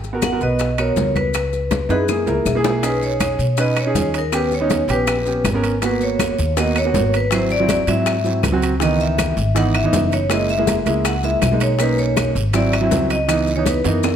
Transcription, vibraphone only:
0.24 0.32 F#5 loud
0.43 0.81 D#5 medium
0.79 1.14 C#5 medium
1.16 1.93 B4 medium
1.90 2.61 G#4 medium
2.86 3.04 B4 medium
3.04 3.61 C#5 medium
3.61 3.77 D#5 medium
3.80 4.17 C#5 medium
4.18 4.34 A#4 medium
4.36 4.52 B4 medium
4.55 4.92 C#5 medium
4.92 5.43 B4 medium
5.86 6.03 B4 medium
6.03 6.54 C#5 medium
6.59 6.77 D#5 medium
6.78 7.15 C#5 medium
7.16 7.34 B4 medium
7.35 7.51 C5 medium
7.52 7.86 D5 loud
7.89 8.40 E5 medium
8.83 9.01 D#5 medium
9.01 9.52 E5 medium
9.57 9.75 F#5 medium
9.75 10.13 E5 loud
10.13 10.32 C#5 medium
10.32 10.49 D#5 medium
10.50 11.02 E5 loud
11.06 11.14 F#5 medium
11.24 11.59 E5 loud
11.62 11.79 C#5 medium
11.81 11.98 B4 medium
11.99 12.34 C#5 medium
12.56 12.73 D5 medium
12.74 13.12 E5 medium
13.11 13.52 D#5 medium
13.56 13.68 C#5 medium
13.67 13.86 B4 medium
13.87 14.15 A#4 medium

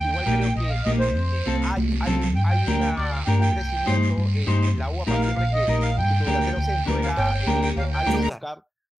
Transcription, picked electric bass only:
0.00 0.20 D#2 medium
0.26 0.50 A#1 medium
0.56 0.80 A#1 medium
0.86 1.16 A#1 medium
1.16 1.40 F2 medium
1.47 1.71 C2 medium
1.77 2.01 C2 medium
2.07 2.37 C2 medium
2.37 2.61 G2 medium
2.67 2.91 D2 medium
2.97 3.21 D2 medium
3.27 3.57 G2 medium
3.57 3.81 C2 medium
3.88 4.12 G2 medium
4.17 4.41 G2 medium
4.47 4.78 G2 medium
4.78 5.01 D#2 medium
5.07 5.31 A#1 medium
5.37 5.61 A#1 medium
5.67 5.99 A#1 medium
5.97 6.21 G2 medium
6.26 6.51 D2 medium
6.57 6.81 D2 medium
6.87 7.11 D2 medium
7.17 7.41 G1 loud
7.47 7.71 D2 medium
7.76 8.00 D2 loud
8.06 8.30 D2 medium

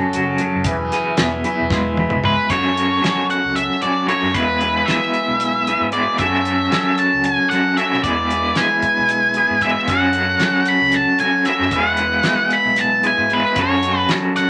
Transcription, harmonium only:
0.00 0.64 F#4 medium
0.00 0.64 A4 medium
0.00 0.64 C#5 medium
0.00 0.64 A5 medium
0.66 2.48 E4 medium
0.66 2.48 G#4 medium
0.66 2.49 B4 medium
0.66 2.49 G#5 medium
2.51 4.34 F#4 medium
2.51 4.34 A4 medium
2.51 4.34 C#5 medium
2.51 4.34 A5 medium
4.35 6.18 E4 medium
4.35 6.18 G#4 medium
4.35 6.18 B4 medium
4.35 6.18 G#5 medium
6.23 8.04 F#4 medium
6.23 8.04 A4 medium
6.23 8.04 C#5 medium
6.23 8.04 A5 medium
8.05 9.87 E4 medium
8.05 9.88 G#4 medium
8.05 9.88 B4 medium
8.05 9.87 G#5 medium
9.90 11.72 F#4 medium
9.90 11.73 A4 medium
9.90 11.72 C#5 medium
9.90 11.72 A5 medium
11.73 13.56 E4 medium
11.73 13.56 G#4 medium
11.73 13.56 B4 medium
11.73 13.56 G#5 medium
13.60 14.49 F#4 medium
13.60 14.49 A4 medium
13.60 14.49 C#5 medium
13.60 14.49 A5 medium

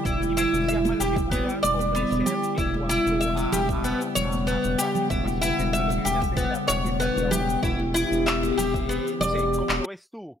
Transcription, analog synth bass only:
0.05 0.47 E1 medium
0.53 0.94 E1 medium
1.00 1.41 E1 medium
1.63 2.05 E1 medium
2.11 2.22 E1 medium
2.58 2.99 E1 loud
3.06 3.47 E1 medium
3.53 3.94 E1 medium
4.16 4.57 E1 medium
4.65 4.75 E1 medium
5.10 5.52 E1 loud
5.59 5.99 E1 medium
6.05 6.47 E1 medium
6.69 7.10 E1 medium
7.17 7.57 E1 loud
7.63 8.04 E1 loud
8.11 8.52 E1 medium
8.58 8.99 E1 medium
9.20 9.62 E1 medium
9.69 9.80 E1 medium

